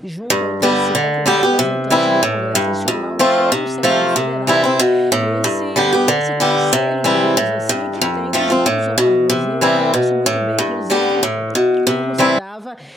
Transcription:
0.30 G2
0.62 D3 G3 B3 G4
0.95 D3
1.26 D3 G3 B3 G4
1.43 B3 G4
1.59 C3
1.90 E3 G3 C4 E4
2.23 A2
2.55 G2
2.88 F2
3.19 F3 A3 C4 F4
3.52 C3
3.83 F3 A3 C4 F4
4.16 C3
4.47 E3 G3 C4 E4
4.64 C4 E4
4.79 B2
5.12 A2
5.44 G2
5.76 D3 G3 B3 G4
5.93 B3 G4
6.08 D3
6.40 D3 G3 B3 G4
6.73 C3
7.04 E3 G3 C4 E4
7.37 A2
7.69 G2
8.01 F2
8.33 F3 A3 C4 F4
8.50 C4 F4
8.66 A2
8.98 B2
9.30 C3
9.61 E3 G3 C4 E4
9.94 B2
10.26 A2
10.59 G2
10.90 D3 G3 B3 G4
11.23 A2
11.55 B2
11.87 C3
12.18 E3 G3 C4 E4

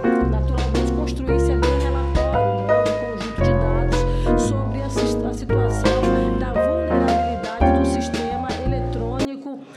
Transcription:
Already playing: C5
0.03 A#3 C4 F4 F#4, muted upright bass stroke
0.21 C2, brush sweep
0.58 snare
0.74 A#3 C4 F4 F#4, snare, hi-hat pedal
1.27 C#2 F4 A#4, brush sweep
1.62 B4, snare, ride
1.80 hi-hat pedal
2.15 D#5, kick, snare
2.32 G#1 B4 F5, brush sweep
2.69 B4 D#5
2.85 snare, hi-hat pedal
3.20 snare
3.38 F1 F4 C#5, brush sweep
3.92 F4 B4, snare, hi-hat pedal
4.26 A#3 B3 D#4 F4
4.43 G#1, brush sweep
4.95 A#3 B3 D#4 G#4, snare, hi-hat pedal
5.49 G#1 F#4 A#4, brush sweep
5.84 F#4 C5, snare, ride
6.02 F#3 A#3 C4 F4, hi-hat pedal
6.54 D#2 C5 D#5, brush sweep
6.90 F#3 A#3 C4 F4
7.08 F5, snare, hi-hat pedal
7.42 muted upright bass stroke, snare
7.60 D#2 G3 C4 C#4 F4 C#5 G5, brush sweep
8.14 snare, hi-hat pedal
8.31 F2
8.49 E2, snare
8.66 A#1, brush sweep
9.19 G3 C4 C#4 D#4, snare, hi-hat pedal

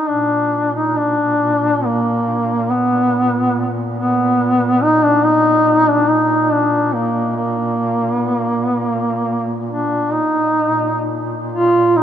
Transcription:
0.07 A#2 D4
0.75 D#4
0.97 D4
1.85 A#3
2.71 B3
3.97 B3
4.82 D#4
5.04 D4
5.25 D#4
5.90 D4
6.10 D#4
6.52 D4
6.94 A#3
7.36 A#3
8.18 B3
8.35 A#3
8.63 B3
8.80 A#3
9.66 D4
10.12 D#4
10.60 A#2
11.52 F4
11.96 D#4

